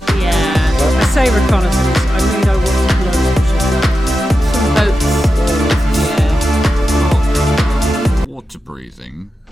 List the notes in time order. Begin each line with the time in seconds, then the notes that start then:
0.08 D2 G3 B3 D4 G4 A4, kick, clap, closed hi-hat, ride, shaker
0.20 G3 B3 D4 G4 D5, closed hi-hat, shaker
0.32 G1, open hi-hat, ride, shaker
0.43 closed hi-hat, shaker
0.55 C2 G3 C4 E4 C5, kick, closed hi-hat, ride, crash, shaker
0.67 closed hi-hat
0.79 C2, open hi-hat, ride, shaker
0.90 closed hi-hat, shaker
1.02 G1 G3 C4 E4 G4, kick, clap, closed hi-hat, ride, shaker
1.14 closed hi-hat
1.26 C2 G3 C4 E4 G4 C5, open hi-hat, ride, shaker
1.37 closed hi-hat, shaker
1.49 C2 G3 C4 E4 G4 D5, kick, closed hi-hat, ride, shaker
1.61 closed hi-hat, shaker
1.72 C2, open hi-hat, ride, shaker
1.84 G3 C4 E4 G4 C5, closed hi-hat, shaker
1.96 C2 G3 G4, kick, clap, closed hi-hat, ride, shaker
2.07 closed hi-hat
2.19 C2, open hi-hat, ride, shaker
2.31 closed hi-hat, shaker
2.43 C2 G3 C4 E4 G4 C5, kick, closed hi-hat, ride, shaker
2.54 closed hi-hat
2.66 C2, open hi-hat, ride, shaker
2.78 closed hi-hat, shaker
2.90 G1 C4 E4 C5, kick, clap, closed hi-hat, ride, shaker
3.01 closed hi-hat
3.13 C2 G3 C4 E4 G4 C5, open hi-hat, ride, shaker
3.25 closed hi-hat, shaker
3.36 C2 G3 C4 E4 G4 D5, kick, closed hi-hat, ride, shaker
3.48 closed hi-hat, shaker
3.60 C2, open hi-hat, ride, shaker
3.72 G3 C4 E4 G4 C5, closed hi-hat, shaker
3.83 C2 G3 C4 E4 E5, kick, clap, closed hi-hat, ride, shaker
3.95 closed hi-hat
4.07 C2, open hi-hat, ride, shaker
4.18 closed hi-hat, shaker
4.30 D2 A3 D4 F4 A4 D5, kick, closed hi-hat, ride, shaker
4.42 closed hi-hat
4.54 D2, open hi-hat, ride, shaker
4.65 closed hi-hat, shaker
4.77 D1 A3 D4 F4 A4 D5, kick, clap, closed hi-hat, ride, shaker
4.89 closed hi-hat
5.00 D2 A3 D4 F4 A4 D5, open hi-hat, ride, shaker
5.12 closed hi-hat, shaker
5.24 D2 A3 D4 F4 A4 E5, kick, closed hi-hat, ride, shaker
5.36 closed hi-hat, shaker
5.47 D2, open hi-hat, ride, shaker
5.59 A3 D4 F4 A4 D5, closed hi-hat, shaker
5.71 D2 A3 D4 F4 A4, kick, clap, closed hi-hat, ride, shaker
5.82 closed hi-hat
5.94 D2, open hi-hat, ride, shaker
6.06 closed hi-hat, shaker
6.18 D2 A3 D4 F4 A4 D5, kick, closed hi-hat, ride, shaker
6.29 closed hi-hat
6.41 D2, open hi-hat, ride, shaker
6.53 closed hi-hat, shaker
6.64 D1 D4 D5, kick, clap, closed hi-hat, ride, shaker
6.76 closed hi-hat
6.88 D2 A3 D4 F4 A4 D5, open hi-hat, ride, shaker
7.00 closed hi-hat, shaker
7.11 D2 A3 D4 F4 A4 E5, kick, closed hi-hat, ride, shaker
7.23 closed hi-hat, shaker
7.35 D2, clap, open hi-hat, ride, shaker
7.47 A3 D4 F4 A4 D5, closed hi-hat, shaker
7.58 D2, kick, clap, closed hi-hat, ride, shaker
7.70 closed hi-hat, shaker
7.82 D2, open hi-hat, ride, shaker
7.94 closed hi-hat, shaker
8.05 C2 G3 C4 E4 G4 C5, kick, closed hi-hat, ride, shaker
8.17 closed hi-hat